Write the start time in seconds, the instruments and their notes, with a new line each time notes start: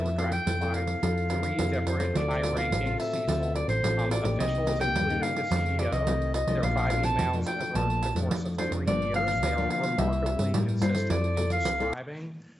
Already playing: picked electric bass F2, nylon-string guitar F3 C4 E4 A4, clarinet E5
0.06 pandeiro
0.18 nylon-string guitar C4 E4 A4, clarinet F5, pandeiro
0.32 clarinet G5, pandeiro
0.47 picked electric bass F2, nylon-string guitar C3 C4 E4 A4, pandeiro
0.61 nylon-string guitar C4 E4 A4, pandeiro
0.74 clarinet F5, pandeiro
0.87 pandeiro
1.02 picked electric bass F2, nylon-string guitar F3 C4 E4 A4, pandeiro
1.17 pandeiro
1.30 nylon-string guitar C4 E4 A4, pandeiro
1.43 pandeiro
1.59 picked electric bass F2, nylon-string guitar C3 C4 E4 A4, pandeiro
1.73 pandeiro
1.86 picked electric bass F2, clarinet C5, pandeiro
2.00 nylon-string guitar C4 F4 A4, pandeiro
2.15 picked electric bass D2, nylon-string guitar D3, clarinet D5, pandeiro
2.31 pandeiro
2.42 nylon-string guitar C4 F4 A4, pandeiro
2.57 clarinet F5, pandeiro
2.71 picked electric bass A1, nylon-string guitar A2, pandeiro
2.85 nylon-string guitar C4 F4 A4, pandeiro
3.00 clarinet E5, pandeiro
3.13 pandeiro
3.27 picked electric bass D2, nylon-string guitar D3 C4 F4 A4, pandeiro
3.43 pandeiro
3.56 clarinet D5, pandeiro
3.68 picked electric bass A1, clarinet C5, pandeiro
3.83 picked electric bass A1, nylon-string guitar A2 C4 F4 A4, pandeiro
3.99 pandeiro
4.10 nylon-string guitar C4 F4 A4, clarinet D5, pandeiro
4.24 picked electric bass A1, nylon-string guitar A#3 D#4 G4, pandeiro
4.39 picked electric bass C2, nylon-string guitar C3, clarinet D#5, pandeiro
4.55 pandeiro
4.66 nylon-string guitar A#3 D#4 G4, pandeiro
4.80 nylon-string guitar A#3 D#4 G4, clarinet G5, pandeiro
4.95 picked electric bass D#2, nylon-string guitar G2, pandeiro
5.09 nylon-string guitar A#3 D#4 G4, pandeiro
5.22 clarinet F5, pandeiro
5.36 pandeiro
5.51 picked electric bass F2, nylon-string guitar F2 D#3 A3 C4, pandeiro
5.66 pandeiro
5.79 clarinet D5, pandeiro
5.92 picked electric bass C2, clarinet D#5, pandeiro
6.07 picked electric bass C2, nylon-string guitar C3 D#3 A3 C4, pandeiro
6.22 pandeiro
6.34 clarinet D#5, pandeiro
6.47 picked electric bass C2, nylon-string guitar F3 A3 D4, pandeiro
6.63 picked electric bass A#1, nylon-string guitar A#2, clarinet F5, pandeiro
6.77 pandeiro
6.90 nylon-string guitar F3 A3 D4, pandeiro
7.03 clarinet A5, pandeiro
7.19 picked electric bass F2, nylon-string guitar F2, pandeiro
7.33 nylon-string guitar F3 A3 D4, pandeiro
7.47 clarinet G5, pandeiro
7.60 pandeiro
7.75 picked electric bass A#1, nylon-string guitar A#2 F3 A3 D4, clarinet A5, pandeiro
7.90 pandeiro
8.03 pandeiro
8.15 picked electric bass F2, nylon-string guitar F3 A3 D4, pandeiro
8.31 picked electric bass F2, nylon-string guitar F2, pandeiro
8.45 pandeiro
8.58 nylon-string guitar F3 A3 D4, clarinet C5, pandeiro
8.71 picked electric bass F2, pandeiro
8.86 picked electric bass G1, nylon-string guitar G2 F3 A#3 D4, clarinet D5, pandeiro
9.02 pandeiro
9.14 nylon-string guitar F3 A#3 D4, clarinet F5, pandeiro
9.28 pandeiro
9.42 picked electric bass D2, nylon-string guitar D3, pandeiro
9.57 nylon-string guitar F3 A#3 D4, pandeiro
9.70 clarinet F5, pandeiro
9.83 pandeiro
9.98 picked electric bass C2, nylon-string guitar C3 G3 A#3 E4, clarinet E5, pandeiro
10.13 pandeiro
10.26 pandeiro
10.39 picked electric bass G2, pandeiro
10.54 nylon-string guitar G2 G3 A#3 E4, picked electric bass A2, pandeiro
10.69 pandeiro
10.82 picked electric bass G2, nylon-string guitar G3 A#3 E4, clarinet C5, pandeiro
10.95 nylon-string guitar C4 E4 A4, pandeiro
11.10 picked electric bass F2, nylon-string guitar F3, clarinet D5, pandeiro
11.24 pandeiro
11.37 nylon-string guitar C4 E4 A4, pandeiro
11.50 clarinet F5, pandeiro
11.65 picked electric bass C2, nylon-string guitar C3, pandeiro
11.80 nylon-string guitar C4 E4 A4, pandeiro